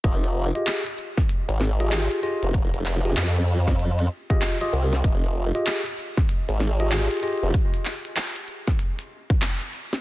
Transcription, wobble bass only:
X:1
M:4/4
L:1/16
Q:"Swing 16ths" 1/4=96
K:Fm
V:1 name="Wobble bass" clef=bass
F,,,3 z6 A,,,4 z2 F,,,- | F,,, F,,,3 F,,6 z4 C,,2 | F,,,3 z6 A,,,4 z2 F,,, | z16 |]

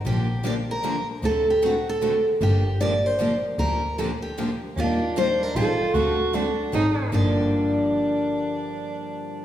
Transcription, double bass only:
X:1
M:3/4
L:1/8
Q:"Swing" 1/4=153
K:Gm
V:1 name="Double bass" clef=bass
B,,,6 | D,,6 | G,,,6 | D,,6 |
E,,4 A,,,2 | D,,4 _A,,,2 | G,,,6- | G,,,6 |]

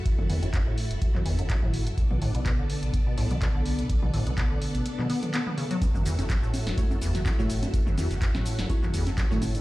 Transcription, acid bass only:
X:1
M:4/4
L:1/16
Q:"Swing 16ths" 1/4=125
K:F#m
V:1 name="Acid bass" clef=bass
z F,, E,, F,, F,, A,,2 F,, z F,, E,, F,, F,, A,,2 F,, | z B,, A,, B,, B,, D,2 B,, z B,, A,, B,, B,, D,2 B,, | z B,, A,, B,, B,, D,2 B,, z B,, B, z B, B, C, F, | z F,, E,, F,, F,, A,,2 F,, z F,, E,, F,, F,, A,,2 F,, |
z F,, E,, F,, F,, A,,2 F,, z F,, E,, F,, F,, A,,2 F,, |]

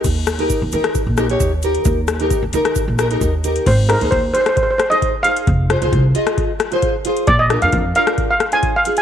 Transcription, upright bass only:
X:1
M:4/4
L:1/16
Q:1/4=133
K:Ebmix
V:1 name="Upright bass" clef=bass
E,,4- E,, E,, E,3 B,,,3 E,,4 | E,,4- E,, E,, E,3 B,,,3 E,,4 | A,,,3 E,, E,,2 z8 z2 | F,,,3 C,, C,,2 z8 z2 |
B,,,3 F,, F,,2 z8 z2 |]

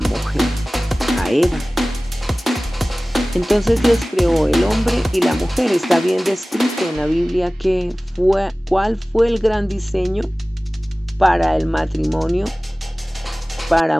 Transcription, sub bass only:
X:1
M:4/4
L:1/8
Q:1/4=174
K:D#m
V:1 name="Sub bass" clef=bass
G,,,3 z G,,, D,,,2 z | D,,,4- D,,, z2 D,,,- | D,,,3 z D,,, A,,,2 z | G,,,4- G,,, z2 F,,, |
z8 | D,,,8- | D,,,6- D,,, G,,,- | G,,,8- |
G,,,8 | D,,,8 |]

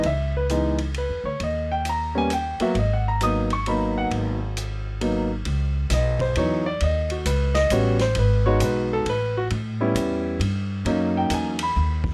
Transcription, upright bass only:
X:1
M:3/4
L:1/8
Q:"Swing" 1/4=133
K:G#m
V:1 name="Upright bass" clef=bass
C,,4- (3C,, E,, =D,, | D,,4- D,, z | G,,,6 | G,,,6 |
[K:C#m] C,,2 B,,,2 E,,2 | D,,2 C,,2 A,,,2 | G,,,2 B,,,2 A,,,2 | A,,2 E,,2 =G,,2 |
F,,2 E,,2 D,,2 |]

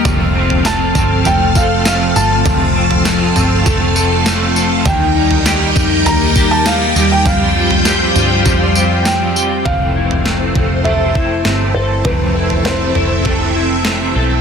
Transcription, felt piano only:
X:1
M:4/4
L:1/16
Q:1/4=100
K:Fmix
V:1 name="Felt piano"
z4 a4 g2 f2 f2 a2- | a8- a2 z6 | g8 b3 a f3 g | f12 g4 |
[K:Flyd] f8 e6 c2 | B4 c4 z8 |]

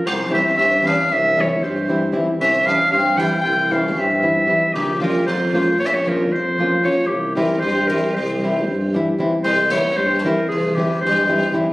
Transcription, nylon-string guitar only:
X:1
M:9/8
L:1/8
Q:3/8=77
K:none
V:1 name="Nylon-string guitar"
z [E,G,CE] z [E,G,CE] z [E,G,CE] z [E,G,CE] [E,G,CE] | z [E,G,CE] z [E,G,CE] z [E,G,CE] z [E,G,CE] [E,G,CE] | z [F,_B,_DF] z [F,B,DF] z [F,B,DF] z [F,B,DF] [F,B,DF] | z [E,G,CE] z [E,G,CE] z [E,G,CE] z [E,G,CE] [E,G,CE] |
z [E,G,CE] z [E,G,CE] z [E,G,CE] z [E,G,CE] [E,G,CE] |]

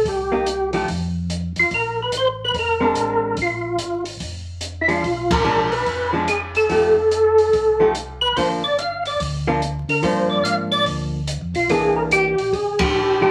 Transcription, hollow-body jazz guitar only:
X:1
M:4/4
L:1/8
Q:"Swing" 1/4=144
K:Gm
V:1 name="Hollow-body jazz guitar"
z [B,EG] z [F,A,EG] z4 | z4 z [_A,CD]3 | z6 z [F,_A,D] | z2 [F,^G,D] z2 [F,G,D] z2 |
[F,A,EG] z4 [F,A,EG] z2 | [F,B,D] z4 [F,B,D] z2 | [F,B,D]4- [F,B,D] z3 | [=E,B,D]3 z4 [F,A,_EG] |]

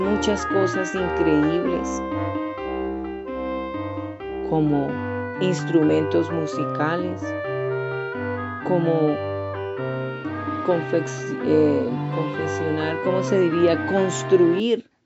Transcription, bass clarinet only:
X:1
M:7/8
L:1/8
Q:1/4=129
K:Cm
V:1 name="Bass clarinet" clef=bass
E,,2 B,, z E,,3 | C,,2 G,, z C,,3 | C,,2 G,,2 C,,3 | G,,2 D,2 G,,3 |
C,2 G,,2 C,3 | G,,2 D,2 G,,3 | C,2 G,,2 C,3 | G,,2 D,2 G,,3 |
C,2 G,,2 C,3 |]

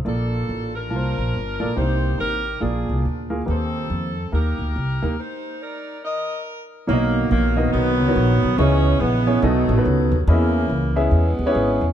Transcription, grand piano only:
X:1
M:4/4
L:1/16
Q:"Swing" 1/4=141
K:Bb
V:1 name="Grand piano"
[B,FAd]4- [B,FAd] z3 [B,FBca]4 z2 [B,FAd] z | [B,DEGc]4- [B,DEGc] z3 [B,F_Ad]4 z2 [B,FAB] z | [B,EG_c=c]4- [B,EG_c=c] z3 [B,EGB]4 z2 [B,EGB] z | z16 |
[K:B] [A,DFAcd]4 z2 [B,DFAd]3 z2 [B,DFAc]3 z2 | [B,CEGc]4 z2 [B,CEGc]2 [B,DF=Ad]2 z [B,DFAB]3 z2 | [CEGdeb]4 z2 [CEGBe]3 z2 [CE=G^GBc]3 z2 |]
V:2 name="Grand piano" clef=bass
B,,6 z8 z2 | C,6 z2 B,,6 z2 | E,6 z8 z2 | z16 |
[K:B] B,,6 z8 z2 | C,6 z2 B,,6 z2 | E,6 z8 z2 |]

